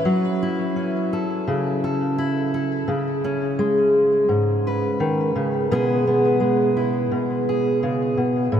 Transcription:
Already playing: C#4
0.05 F#3
0.43 E4
0.76 C#4
1.13 A4
1.48 C#3
1.84 A4
2.18 E4
2.54 A4
2.88 C#3
3.24 C#4
3.59 G#3
4.29 G#2
4.67 B4
5.00 D#3
5.36 C#3
5.71 B2 G#3 B3 E4 G#4
6.07 B3
6.40 G#3
6.77 E4
7.12 B2
7.49 G#4
7.83 C#3
8.17 B2
8.52 A2

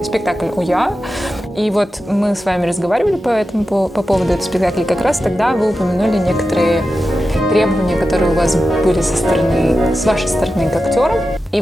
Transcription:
Already playing: B1 G#3
0.08 B3 D#4 G#4 B4, snare
0.35 B1, concert bass drum
0.62 B3 D#4 G#4 B4, snare
0.89 C#2 B3, concert bass drum
1.16 G#3 C#4 F4 B4, snare
1.43 G#1 A#3, concert bass drum
1.70 G#3 C#4 F4 B4, snare
1.97 F#2 F#3, concert bass drum
2.24 F#3 C#4 F#4 A#4, snare
2.51 C#2, concert bass drum
2.78 F#3 C#4 F#4 A#4, snare
3.05 F#2, concert bass drum, snare
3.31 F#3 C#4 F#4 A#4
3.59 C#2 A#4 C#5, concert bass drum, snare
3.85 F#3 C#4 F#4 G#4 B4
4.12 F#2 F#4 A#4, concert bass drum, snare, crash
4.38 F#3 A#3 C#4 A#4 C#5, snare
4.66 C#2 C5 D#5, concert bass drum, snare
4.93 F#3 A#3 C#4 C#5 F5
5.20 F#2 C#5 F#5, concert bass drum, snare
5.46 F#3 A#3 C#4 A#4 C#5
5.60 snare
5.74 C#2 C5 D#5, concert bass drum, snare
5.99 F#3 A#3 C#4 C#5 F5, snare
6.13 snare
6.26 G#2 C5 D#5, concert bass drum, snare, crash
6.53 G#3 C4 G#4 C5 D#5, snare
6.80 D#2 G#4 C5, concert bass drum, snare
7.06 G#3 C4 G#4 A#4 C#5
7.33 G#2 C5 D#5, concert bass drum, snare
7.60 G#3 C4 G#4
7.75 snare
7.88 D#2 A#4 C#5, concert bass drum, snare
8.14 G#3 C4 G#4 C5, snare
8.29 snare
8.42 D#2 F#4 A#4, concert bass drum, snare, crash
8.69 F#3 A#3 D#4 F#4 A#4 C#5, snare
8.95 A#1 A#4 D#5, concert bass drum, snare
9.23 F#3 A#3 D#4 F#4 C#5 F5
9.50 B1 D#5 F#5, concert bass drum, snare
9.76 F#3 B3 D#4 F#4 C#5 F5
9.90 snare
10.03 F#2 B4 D#5, concert bass drum, snare
10.30 F#3 B3 D#4 F#4 D#5 F#5, snare
10.44 snare
10.55 C#2 C#5 F5, concert bass drum, snare, crash
10.85 G#3 C#4, snare
11.11 G#1 F3, concert bass drum, snare

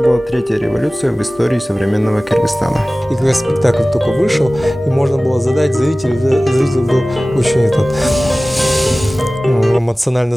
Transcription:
Already playing: D4 G4 A#4
0.03 A#4 D5
0.32 G4
0.61 F4 D5
0.89 G4
1.18 D4
1.47 D5
1.76 G4
2.03 D4
2.31 G1 A#4 D5
2.61 F4
2.75 G1 G4
2.88 C5 D#5
3.18 A1 F4
3.32 G4
3.45 G1 D#4 A#4
3.74 D5 D#5
4.01 A1 G4 C5
4.30 D2 D#4 A#4
4.60 G1 A#4 D#5
4.90 G4
5.17 G1 D#5
5.47 G4
5.74 D#4
6.04 G1 D#5
6.32 F4 G4
6.46 G4
6.60 G1 D#4 F4
6.88 C2 C5 D#5
7.16 G4 A4
7.32 C2
7.45 A#4 D#5
7.72 D2 G4 C5
8.02 C2 C4 D5
8.30 C5 D#5
8.59 D2 G4 C5
8.86 G1 C4 A4
9.18 C2 C5 D#5
9.44 F4 G4
9.62 G4
9.74 C2 G4

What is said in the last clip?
была третья революция в истории современного Кыргызстана. И когда спектакль только вышел, и можно было задать зрителю, зритель был очень этот эмоционально